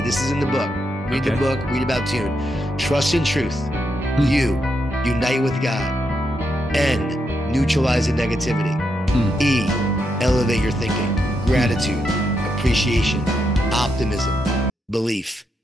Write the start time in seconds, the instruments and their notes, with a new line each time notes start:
Already playing: fingered electric bass G1, overdriven electric guitar G2 D3 G3 B3 D4 G4, clean electric guitar G2 D3 D5
0.12 fingered electric bass G1, clean electric guitar F#3
0.16 clean electric guitar B4
0.42 fingered electric bass G2, clean electric guitar B3, overdriven electric guitar B3 D4 G4
0.47 overdriven electric guitar G2 D3, clean electric guitar A4
0.74 fingered electric bass G2, clean electric guitar D4
1.04 fingered electric bass G1, clean electric guitar B3 G4
1.33 fingered electric bass G1, overdriven electric guitar G2 D3 B3 D4, clean electric guitar F#3
1.37 overdriven electric guitar G4, clean electric guitar G4
1.63 fingered electric bass G1, clean electric guitar B3
1.68 clean electric guitar A4
1.93 fingered electric bass G1, clean electric guitar G2 B4, overdriven electric guitar G2 D3 B3 D4 G4
2.23 fingered electric bass D2, clean electric guitar D3
2.53 fingered electric bass G1, clean electric guitar F#3
2.82 fingered electric bass G1, overdriven electric guitar G2 D3 B3 D4 G4, clean electric guitar B3
3.12 fingered electric bass G1, clean electric guitar D4
3.43 fingered electric bass D2, clean electric guitar B3
3.71 fingered electric bass B1, overdriven electric guitar G2 D3 G3 B3 D4 G4, clean electric guitar F#3
3.75 clean electric guitar F#4
4.00 fingered electric bass C2, overdriven electric guitar C3 G3 C4 E4 G4, clean electric guitar C3
4.05 clean electric guitar G4
4.31 fingered electric bass C2, clean electric guitar C3
4.61 fingered electric bass C2, clean electric guitar G3 B4
4.90 fingered electric bass C2, overdriven electric guitar C3 G3 E4, clean electric guitar G3 G4
4.94 overdriven electric guitar G4
5.21 fingered electric bass C3, clean electric guitar B3 F#4
5.51 fingered electric bass C3, clean electric guitar E4
5.79 fingered electric bass C2, overdriven electric guitar C3 G3 E4 G4, clean electric guitar B3 E4
6.09 fingered electric bass D2, clean electric guitar G3 E4
6.39 fingered electric bass D#2, overdriven electric guitar D#3 G3 A#3 D#4 G4, clean electric guitar D#3 F4
6.70 fingered electric bass D#2, clean electric guitar D#3 G4
6.99 fingered electric bass A#2, clean electric guitar G3
7.27 fingered electric bass D#2, overdriven electric guitar D#3 G3 A#3 D#4 G4, clean electric guitar G3
7.59 fingered electric bass D#2, clean electric guitar A#3
7.88 fingered electric bass D#2, clean electric guitar D4
8.18 fingered electric bass A#1, overdriven electric guitar D#3 G3 A#3 G4, clean electric guitar A#3
8.49 fingered electric bass D#3, clean electric guitar G3 A4
8.78 fingered electric bass F#2, clean electric guitar A#3 B4
9.07 fingered electric bass G1, overdriven electric guitar G2 D3 G3 B3 D4 G4, clean electric guitar G2, kick, open hi-hat
9.38 fingered electric bass G1, clean electric guitar D3 D5, open hi-hat
9.67 fingered electric bass G1, clean electric guitar F#3 B4, snare, open hi-hat
9.97 fingered electric bass G2, overdriven electric guitar G2 D3 B3 D4 G4, clean electric guitar B3, open hi-hat
10.01 clean electric guitar A4
10.28 fingered electric bass G2, clean electric guitar D4, kick, open hi-hat
10.57 fingered electric bass G1, clean electric guitar B3, kick, open hi-hat
10.87 fingered electric bass G1, overdriven electric guitar G2 D3 B3 D4 G4, clean electric guitar F#3 B4, snare, open hi-hat
11.17 fingered electric bass G1, clean electric guitar B3 D5, kick, open hi-hat
11.47 fingered electric bass G1, overdriven electric guitar G2 D3 B3 D4, clean electric guitar G2, kick, open hi-hat
11.51 overdriven electric guitar G4
11.76 fingered electric bass D2, clean electric guitar D3 F#5, open hi-hat
12.05 fingered electric bass G1, clean electric guitar F#3 E5, snare, open hi-hat
12.36 fingered electric bass G1, overdriven electric guitar G2 D3 B3 D4 G4, clean electric guitar B3 D5, open hi-hat
12.66 fingered electric bass G1, clean electric guitar D4, kick, open hi-hat
12.96 fingered electric bass D2, clean electric guitar B3, kick, open hi-hat
13.25 fingered electric bass D2, overdriven electric guitar G2 D3 G3 B3 D4 G4, clean electric guitar F#3 B4, snare, open hi-hat
13.56 fingered electric bass C2, overdriven electric guitar C3 G3 C4 E4, clean electric guitar C3 C5, kick, open hi-hat
13.60 overdriven electric guitar G4
13.85 fingered electric bass C2, clean electric guitar C3, open hi-hat
14.15 fingered electric bass C2, clean electric guitar G3 E5, open hi-hat
14.45 fingered electric bass C2, overdriven electric guitar C3 G3 E4, clean electric guitar G3 C5, snare, open hi-hat
14.49 overdriven electric guitar G4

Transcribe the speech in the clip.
This is in the book. Read okay. the book, read about tune. Trust in truth. Hmm. You unite with God. N, neutralize the negativity. Hmm. E, elevate your thinking. Gratitude, hmm. appreciation, optimism, belief,